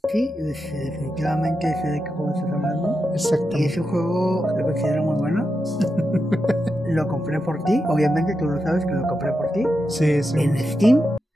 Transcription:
X:1
M:4/4
L:1/8
Q:1/4=150
K:Ebdor
V:1 name="Felt piano"
d4 z2 g f | g4- g f e d | B4 z2 e d | e4- e d3 |
d4 z2 g f | g4- g f e d | B4 z2 e d |]
V:2 name="Ambient pad" clef=bass
[E,,E,F,G,d]8- | [E,,E,F,G,d]8 | [B,,F,A,Dd]8- | [B,,F,A,Dd]8 |
[E,,E,F,G,d]8- | [E,,E,F,G,d]8 | [B,,F,A,Dd]8 |]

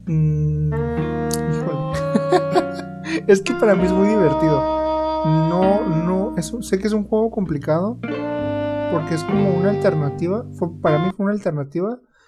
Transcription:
X:1
M:4/4
L:1/8
Q:"Swing" 1/4=65
K:Eblyd
V:1 name="Tenor saxophone"
z B,2 C _D2 z F | E6 z2 | z D2 F G2 z F |]
V:2 name="Hollow-body jazz guitar"
z2 [E,_G,F]3 [G,_DF]3 | [G,B,E]4 [A,^C^D]4 | z [B,DAc]3 [G,B,FA]4 |]
V:3 name="Upright bass" clef=bass
E,,3 z _G,,4 | C,,4 =B,,,4 | B,,,2 _A,,,2 G,,,4 |]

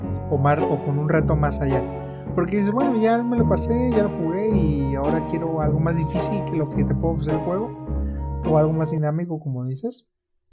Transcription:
X:1
M:4/4
L:1/8
Q:1/4=107
K:F#m
V:1 name="Violin section"
z2 A2 z2 A2 | [K:Ebmix] z2 B2 z2 G2 | z2 G2 z2 G2 | z2 A2 z2 B2 |]
V:2 name="Violin section"
z2 F2 z2 F2 | [K:Ebmix] z2 F2 z2 E2 | z2 E2 z2 E2 | z2 E2 z2 F2 |]
V:3 name="Harp"
[F,,C] A, C F C, A, C F | [K:Ebmix] D, B, F B, E, E G B | D, B, E G D, B, E G | C, C E A D, B, F B |]
V:4 name="Viola section"
z2 C2 z2 C2 | [K:Ebmix] z2 B,2 z2 B,2 | z2 B,2 z2 B,2 | z2 C2 z2 B,2 |]
V:5 name="Cello section" clef=bass
F,,2 z2 C,,2 z2 | [K:Ebmix] D,,2 z2 E,,2 z2 | D,,2 z2 D,,2 z2 | C,,2 z2 D,,2 z2 |]
V:6 name="Double bass section" clef=bass
F,,,2 z2 C,,2 z2 | [K:Ebmix] D,,2 z2 E,,2 z2 | D,,2 z2 D,,2 z2 | C,,2 z2 D,,2 z2 |]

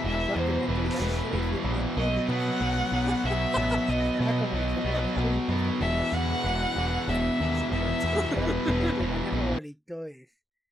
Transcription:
X:1
M:3/4
L:1/8
Q:1/4=94
K:Bphr
V:1 name="Violin"
e c B3 z | ^d f3 e2 | ^d d d3 z | e f3 e2 |
e2 B3 z |]
V:2 name="Distorted electric guitar" clef=bass
[E,,B,,E,] [E,,B,,E,] [E,,B,,E,] [E,,B,,E,] [E,,B,,E,] [E,,B,,E,] | [B,,F,B,] [B,,F,B,] [B,,F,B,] [B,,F,B,] [B,,F,B,] [B,,F,B,] | [B,,F,B,] [B,,F,B,] [B,,F,B,] [B,,F,B,] [B,,F,B,] [B,,F,B,] | [E,,B,,E,] [E,,B,,E,] [E,,B,,E,] [E,,B,,E,] [E,,B,,E,] [E,,B,,E,] |
[E,,B,,E,] [E,,B,,E,] [E,,B,,E,] [E,,B,,E,] [E,,B,,E,] [E,,B,,E,] |]
V:3 name="Picked electric bass" clef=bass
E,,, E,, E,,, E,,, E,,, ^A,,, | B,,, B,, B,,, B,,, B,,, A,,, | B,,, B,, B,,, B,,, B,,, F,, | E,,, E,, E,,, E,,, E,,, ^D,, |
E,,, E,, E,,, E,,, E,,, ^A,,, |]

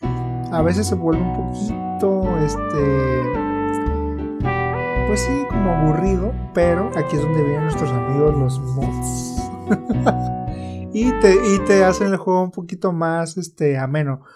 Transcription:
X:1
M:2/4
L:1/16
Q:"Swing" 1/4=109
K:Em
V:1 name="Trumpet"
z8 | z8 | A2 d2 c3 B | A6 z2 |
G2 B6 | E4 z4 | G2 c2 B3 A | G6 z2 |
z8 | z8 | A2 d2 c3 B |]
V:2 name="Nylon-string guitar"
[B,,E,B,EF]4 [E,B,EF]2 [B,EF]2 | [B,,F,B,^DF]4 [F,B,DF]2 [B,DF]2 | [G,A,DG]4 [G,A,DG]2 [A,DG]2 | [G,A,DG]4 [G,A,DG]2 [A,DG]2 |
[E,,B,,E,G,B,F]4 [E,G,B,F]2 [E,G,B,F]2 | [E,,B,,E,G,B,F]4 [E,G,B,F]4 | [E,,B,,E,G,B,E]4 [E,G,B,E]2 [E,G,B,E]2 | [E,,B,,E,G,B,E]4 [E,G,B,E]4 |
[B,,E,B,EF]4 [E,B,EF]2 [B,EF]2 | [B,,F,B,^DF]4 [F,B,DF]4 | [G,A,DG]4 [G,A,DG]2 [A,DG]2 |]
V:3 name="Upright bass" clef=bass
B,,,4 F,,4 | B,,,4 F,,4 | G,,,4 D,,4 | G,,,4 D,,4 |
E,,,4 B,,,4 | E,,,4 B,,,4 | E,,4 B,,,4 | E,,4 C,,4 |
B,,,4 F,,4 | B,,,4 F,,4 | G,,,4 D,,4 |]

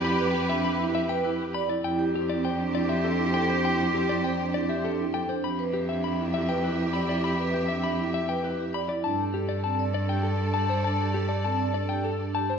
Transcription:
X:1
M:3/4
L:1/16
Q:1/4=100
K:Gmix
V:1 name="Clean electric guitar"
b z G e b z e g B z b d | g z G d g z d e A z g c | g z G d g z d e A z g c | b z G e b z e g B z b d |
b z G e b z e g B z b d | a z G d a z d g A z a c | a z G d a z d g A z a c |]
V:2 name="String section"
[GB]8- [GB]3 z | [Gc]12- | [Gc]8- [Gc]3 z | [Ge]12- |
[Ge]8- [Ge]3 z | [Ad]12- | [Ad]8- [Ad]3 z |]
V:3 name="Soprano saxophone"
G8- G3 z | G12- | G8- G3 z | G12- |
G8- G3 z | A12- | A8- A3 z |]
V:4 name="Vibraphone"
G B G D e E G B E G d E | E G E C c D E G D E A D | E G E C c D E G D E A D | G B G D e E G B E G d E |
G B G D e E G B E G d E | D G A G C d D G A D G c | D G A G C d D G A D G c |]
V:5 name="Cello" clef=bass
F,,12 | F,,12- | F,,12 | F,,12- |
F,,12 | G,,12- | G,,12 |]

